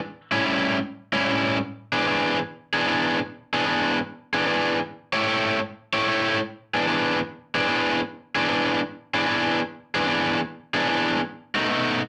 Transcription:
0.31 A2 G3 C#4 E4
0.45 A2 G3 C#4 E4
1.13 A2 G3 C#4 E4
1.25 A2 G3 C#4 E4
1.92 E3 B3 D4 G#4
2.06 E3 B3 D4 G#4
2.73 E3 B3 D4 G#4
2.86 E3 B3 D4 G#4
3.53 E3 B3 D4 G#4
3.66 E3 B3 D4 G#4
4.33 E3 B3 D4 G#4
4.46 E3 B3 D4 G#4
5.13 A3 E4 G4 C#5
5.27 A3 E4 G4 C#5
5.93 A3 E4 G4 C#5
6.08 A3 E4 G4 C#5
6.74 E3 B3 D4 G#4
6.87 E3 B3 D4 G#4
7.54 E3 B3 D4 G#4
7.68 E3 B3 D4 G#4
8.35 E3 B3 D4 G#4
8.48 E3 B3 D4 G#4
9.14 E3 B3 D4 G#4
9.27 E3 B3 D4 G#4
9.94 E3 B3 D4 G#4
10.07 E3 B3 D4 G#4
10.74 E3 B3 D4 G#4
10.87 E3 B3 D4 G#4
11.54 B2 A3 D#4 F#4
11.69 B2 A3 D#4 F#4

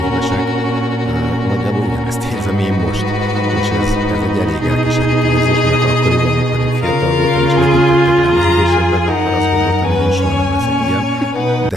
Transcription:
Already playing: C#4 F#4 A#4
0.06 A#2
2.33 G#2 D#4 F#4 B4
4.60 B2 G#4 D#5
6.82 C#3 F4 A#4 F5
7.57 G#4 G#5
7.94 G#4
8.31 F2 A#5
8.69 G#5
9.08 F#2 D#4 A#4 F#5
9.84 C#4 B4 G#5
10.21 C#5
10.60 A#2 C#5
11.34 B2 D#4 B4 F#5

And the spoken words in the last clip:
évesek, Nagyjából ugyanezt érzem én most, Igen. és ez, ez egy elég elkeserítő érzés, mert akkoriban, amikor én fiatal voltam, és legyintettek rám az idősebbek, akkor azt gondoltam, hogy én soha nem leszek ilyen. De